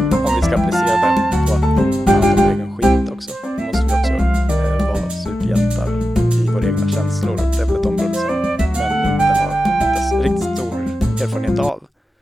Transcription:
0.11 C2 C4 C5 C6, high conga, maracas
0.26 A#5, high conga, maracas
0.41 E2 E3 E4 D5 E5, high conga, maracas
0.56 F2 G5, high conga, maracas
0.71 F4 F5 A5 F6, maracas
0.87 high conga, maracas
1.02 C4 C5 C6, high conga, maracas
1.17 high conga, maracas
1.32 D2 F#3 F#4 F#5, high conga, maracas
1.47 high conga, maracas
1.62 A3 A4 A5, high conga, maracas
1.76 G1 C3 C4 C5, high conga, maracas
1.92 high conga, maracas
2.07 G1 D4 F4 G4 G5, high conga, maracas
2.22 G1 D4 F4 G4 G5, high conga, maracas
2.37 G1 D4 F4 G4 G5, high conga, maracas
2.82 C2 C4 E4 G4 G5, high conga, maracas
3.28 C5, high conga, maracas
3.43 C4 C5 D5, high conga, maracas
3.58 E5, high conga, maracas
3.73 C2 A3 A4 F5, high conga, maracas
3.88 G5, high conga, maracas
4.03 C4 C5 E5, high conga, maracas
4.19 C2 F3 F4 F5, high conga, maracas
4.34 high conga, maracas
4.49 D#3 D#4 D5, high conga, maracas
4.64 high conga, maracas
4.79 G3 G4, high conga, maracas
4.95 F2 D#4 D#5, high conga, maracas
5.10 high conga, maracas
5.25 C2 A3 A4, high conga, maracas
5.40 A#1, high conga, maracas
5.55 D4 D5, high conga, maracas
5.71 maracas
5.86 A3 A4, high conga, maracas
6.01 high conga, maracas
6.16 A#2 F3 F4, high conga, maracas
6.31 high conga, maracas
6.46 A3 A4, high conga, maracas
6.62 G2 D3 D4, high conga, maracas
6.77 high conga, maracas
6.92 D3 D4, high conga, maracas
7.07 high conga, maracas
7.22 F3 F4, high conga, maracas
7.37 C2 E4 E5, high conga, maracas
7.53 high conga, maracas
7.68 E2 G3 G4, high conga, maracas
7.83 F2, high conga, maracas
7.98 E4 E5, high conga, maracas
8.13 C5, high conga, maracas
8.29 C4 C5 D5, high conga, maracas
8.44 high conga, maracas
8.58 D2 F#3 F#4 E5, high conga, maracas
8.74 F#5, high conga, maracas
8.89 A3 A4, high conga, maracas
9.04 G1 D3 D4, high conga, maracas
9.19 G5, high conga, maracas
9.35 D3 D4, high conga, maracas
9.49 G5, high conga, maracas
9.65 F3 F4, high conga, maracas
9.80 C2 E4 E5, high conga, maracas
9.96 high conga, maracas
10.11 G3 G4, high conga, maracas
10.26 F2, high conga, maracas
10.40 F4 F5, high conga, maracas
10.56 high conga, maracas
10.71 C4 C5, high conga, maracas
10.86 high conga, maracas
11.01 A2 A3 A4, high conga, maracas
11.17 high conga, maracas
11.32 C4 C5, high conga, maracas
11.47 A2 F3 F4, high conga, maracas
11.63 high conga, maracas

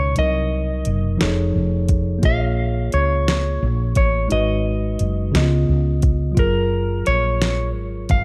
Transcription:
Already playing: C#2 B2 G#3 D#4 C#5
0.15 C2 C3 F#3 D#4, closed hi-hat
0.19 A#4 D#5
0.85 F#1, closed hi-hat
1.17 F3 D#4 G#4, snare, closed hi-hat
1.22 F1 A4 C#5
1.56 F1
1.88 kick, closed hi-hat
2.19 A#3 F4
2.23 A#1 G#4 F5, kick, closed hi-hat
2.29 C#5
2.92 C#2 C#5, closed hi-hat
3.28 snare, closed hi-hat
3.63 A#1
3.95 A1 C#5, kick, closed hi-hat
4.28 G#1 G#3 D#4 F#4 D#5, closed hi-hat
4.33 B4
4.99 F#1, closed hi-hat
5.32 C#2 C#3 B3 E4, snare, closed hi-hat
5.37 D#5
5.42 F4
5.69 C#2
6.02 kick, closed hi-hat
6.32 F#3 F4
6.37 F#1 G#4 A#4, kick, closed hi-hat
6.41 A#4
7.06 A#1 C#5, closed hi-hat
7.42 snare, closed hi-hat
7.77 G#1
8.09 G1 F5, kick, closed hi-hat

